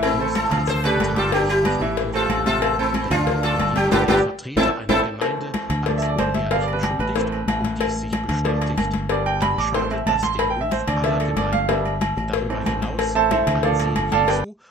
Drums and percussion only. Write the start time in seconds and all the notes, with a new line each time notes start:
0.03 cowbell, high conga, low agogo
0.19 high conga
0.35 cowbell, high conga, low agogo
0.51 cowbell, high conga, low conga, low agogo
0.67 cowbell, high conga, low conga
0.84 cowbell, high conga, low agogo
1.00 cowbell, high conga, low timbale, low agogo
1.16 cowbell, high conga
1.32 cowbell, high conga, low agogo
1.49 high conga, low agogo
1.65 cowbell, high conga, low agogo
1.81 high conga, low agogo
1.97 cowbell, high conga
2.14 high conga, low agogo
2.30 cowbell, high conga, low agogo
2.46 cowbell, high conga
2.62 cowbell, low agogo
2.78 high conga
2.94 cowbell, high conga, low agogo
3.11 cowbell, high conga, low conga, low agogo
3.27 cowbell, high conga, low conga
3.43 cowbell, high conga, low agogo
3.59 cowbell, high conga, low timbale, low agogo
3.75 cowbell, high conga
3.92 cowbell, high conga, high timbale
4.08 cowbell, high conga, high timbale
4.57 cowbell, high conga, high timbale
4.89 cowbell, high conga, high timbale
5.21 cowbell, high conga, low agogo
5.38 high conga
5.54 cowbell, high conga, low agogo
5.70 cowbell, high conga, low conga, low agogo
5.86 cowbell, high conga
6.02 cowbell, high conga, low agogo
6.18 cowbell, high conga, low timbale, low agogo
6.34 cowbell, high conga
6.51 cowbell, high conga, low agogo
6.67 high conga, low agogo
6.83 cowbell, high conga, low agogo
6.99 high conga, low agogo
7.16 cowbell, high conga
7.32 high conga, low agogo
7.48 cowbell, high conga, low agogo
7.64 cowbell, high conga
7.81 cowbell, low agogo
7.96 high conga
8.13 cowbell, high conga, low agogo
8.29 cowbell, high conga, low conga, low agogo
8.45 cowbell, high conga
8.61 cowbell, high conga, low agogo
8.78 cowbell, high conga, low timbale, low agogo
8.93 cowbell, high conga
9.09 cowbell, high conga, low agogo
9.26 high conga, low agogo
9.42 cowbell, high conga, low agogo
9.58 high conga, low agogo
9.74 cowbell, high conga
9.90 high conga, low agogo
10.07 cowbell, high conga, low timbale, low agogo
10.23 cowbell, high conga
10.39 cowbell, high conga, low agogo
10.55 high conga
10.71 cowbell, high conga, low agogo
10.88 cowbell, high conga, low conga, low agogo
11.04 cowbell, high conga
11.20 cowbell, high conga, low agogo
11.37 cowbell, high conga, low timbale, low agogo
11.53 cowbell, high conga
11.69 cowbell, high conga, low agogo
11.85 high conga, low agogo
12.01 cowbell, high conga, low agogo
12.18 high conga, low agogo
12.33 cowbell, high conga
12.50 high conga, low agogo
12.66 cowbell, high conga, low timbale, low agogo
12.82 cowbell, high conga
12.99 cowbell, high conga, low agogo
13.15 high conga
13.31 cowbell, high conga, low agogo
13.47 cowbell, high conga, low conga, low agogo
13.63 cowbell, high conga
13.79 cowbell, high conga, low agogo
13.96 cowbell, high conga, low agogo
14.12 cowbell, high conga
14.28 cowbell, low agogo